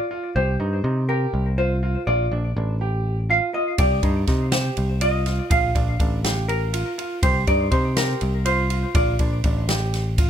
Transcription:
Already playing: hollow-body jazz guitar D5
0.11 grand piano F4
0.36 picked electric bass C2, grand piano G4, hollow-body jazz guitar C5
0.60 picked electric bass G2, grand piano D#4
0.84 picked electric bass C3, grand piano D#4
1.09 grand piano G4, hollow-body jazz guitar A#4
1.33 picked electric bass C2
1.58 grand piano F4, hollow-body jazz guitar C5
1.83 grand piano F4
2.07 picked electric bass A#1, grand piano F4, hollow-body jazz guitar D5
2.31 picked electric bass A#1, grand piano D4
2.56 picked electric bass A1, grand piano D4
2.81 grand piano G4
3.30 grand piano F4, hollow-body jazz guitar F5
3.54 grand piano F4, hollow-body jazz guitar D#5
3.78 picked electric bass C2, grand piano G4, hollow-body jazz guitar D5, kick, ride
4.03 picked electric bass G2, grand piano D#4, kick, ride
4.27 picked electric bass C3, grand piano D#4, kick, snare, ride
4.52 grand piano G4, hollow-body jazz guitar C5, snare, ride
4.77 picked electric bass C2, ride
5.01 grand piano F4, hollow-body jazz guitar D#5, ride
5.26 grand piano F4, snare, ride
5.50 picked electric bass A#1, grand piano F4, hollow-body jazz guitar F5, kick, ride
5.75 picked electric bass A#1, grand piano D4, kick, ride
6.00 picked electric bass A1, grand piano D4, kick, ride
6.24 grand piano G4, snare, ride
6.48 hollow-body jazz guitar A#4, ride
6.73 grand piano F4, ride
6.98 grand piano F4, ride
7.23 picked electric bass C2, grand piano G4, hollow-body jazz guitar C5, kick, ride
7.47 picked electric bass G2, grand piano D#4, hollow-body jazz guitar D5, kick, ride
7.71 picked electric bass C3, grand piano D#4, hollow-body jazz guitar C5, kick, ride
7.96 grand piano G4, hollow-body jazz guitar A#4, snare, ride
8.21 picked electric bass C2, ride
8.45 grand piano F4, hollow-body jazz guitar C5, ride
8.70 grand piano F4, ride
8.95 picked electric bass A#1, grand piano F4, hollow-body jazz guitar D5, kick, ride
9.19 picked electric bass A#1, grand piano D4, kick, ride
9.44 picked electric bass A1, grand piano D4, kick, ride
9.69 grand piano G4, snare, ride
9.94 snare, ride
10.18 grand piano F4, kick, ride

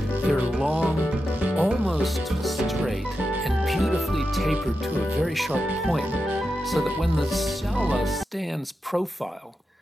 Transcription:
Already playing: upright bass G1
0.09 upright piano D4 G4 B4
0.22 upright bass B1, upright piano D4 G4 B4, cowbell, high conga, short guiro
0.38 short guiro
0.53 upright bass D2, cowbell, long guiro
0.82 upright piano D4 F#4 A4, cowbell, high conga, short guiro
0.97 upright piano D4 F#4 A4, high conga, short guiro
1.11 upright bass D2, cowbell, low conga, long guiro
1.26 upright piano D4 F#4 B4
1.41 upright bass F#2, upright piano D4 F#4 A4, cowbell, high conga, short guiro
1.56 short guiro
1.71 upright bass D2, cowbell, low conga, long guiro
2.00 upright piano D4 F#4 A4, cowbell, high conga, short guiro
2.14 upright piano D4 F#4 B4, short guiro
2.30 upright bass D2, cowbell, high conga, high timbale, long guiro
2.40 upright piano D4, high timbale
2.44 upright piano F#4 A4
2.58 upright bass A1, upright piano D4 F#4 A4, cowbell, low conga, low timbale, short guiro
2.74 low conga, short guiro
2.79 low timbale
2.89 upright bass G1, long guiro
3.05 transistor combo organ B4
3.18 upright piano D4 G4 B4, transistor combo organ A4, high conga, short guiro
3.33 high conga, short guiro
3.48 upright bass D2, transistor combo organ G4, long guiro
3.63 upright piano D4 G4 B4
3.77 upright bass D2, upright piano D4 G4 B4, transistor combo organ E4, high conga, short guiro
3.92 short guiro
4.07 upright bass G1, transistor combo organ D4, long guiro
4.36 upright piano D4 G4 B4, high conga, short guiro
4.51 short guiro
4.66 upright bass D2, long guiro
4.81 upright piano D4 G4 B4
4.95 upright bass D2, upright piano D4 G4 B4, high conga, short guiro
5.10 short guiro
5.25 upright bass G1, long guiro
5.39 transistor combo organ B4
5.54 upright piano D4 G4 B4, transistor combo organ A4, high conga, short guiro
5.69 high conga, short guiro
5.84 upright bass D2, transistor combo organ G4, long guiro
5.98 upright piano D4 G4 B4, transistor combo organ B4
6.12 upright bass D2, upright piano D4 G4 B4, transistor combo organ A4, high conga, short guiro
6.27 transistor combo organ G4, short guiro
6.41 upright bass G1, transistor combo organ B4, long guiro
6.72 upright piano D4 G4 B4, high conga, short guiro
6.88 short guiro
7.02 upright bass D2, long guiro
7.17 upright piano D4 G4 B4
7.31 upright bass A1, upright piano D4 G4 D5, high conga, short guiro
7.46 upright bass G1, short guiro
7.61 upright bass G1, long guiro
7.75 clarinet B3, transistor combo organ B4
7.90 upright piano D4 G4 D5, clarinet D4, transistor combo organ A4, high conga, short guiro
8.05 short guiro
8.20 long guiro

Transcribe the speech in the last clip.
They're long, almost straight, and beautifully tapered to a very sharp point, so that when the saola stands profile,